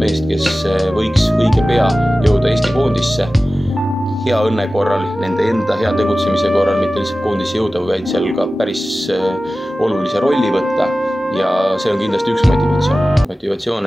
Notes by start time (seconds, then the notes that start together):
Already playing: D#2 A#3 C4 D#4 F4 G4
0.08 closed hi-hat
0.39 C#5
0.44 D5, cross-stick, closed hi-hat
0.79 C5, closed hi-hat
1.16 A1 D#5, kick, closed hi-hat
1.48 A#3 C4 A5
1.53 A#1 D3 F4 G5, kick, closed hi-hat
1.59 A4
1.90 F5, closed hi-hat
2.20 D5
2.26 D#5, kick, closed hi-hat
2.62 D5, cross-stick, closed hi-hat
2.98 closed hi-hat
3.10 D#5
3.18 D5
3.27 C5
3.35 F#1 D5, kick, closed hi-hat
3.65 G2 A#3
3.70 C4 D4
3.74 F4 A5
4.81 A4
5.15 A#4
5.52 C5
5.84 F2 A3 C4 D#5
5.88 D4 D5
5.92 D#4 G4
6.97 C5
8.03 A#3 C4
8.08 D#4 F4
8.14 G4
9.19 A#4
9.55 C5
9.90 D5
10.22 A#3 C4
10.28 D4 F4 C5
10.33 A5
11.36 D5
11.73 C5
12.09 A#4
12.40 A3 C4
12.44 G1 D3 F3 A#3 C4 F4, kick, closed hi-hat
12.48 F4 A5
12.82 D#5
13.17 D5, kick, closed hi-hat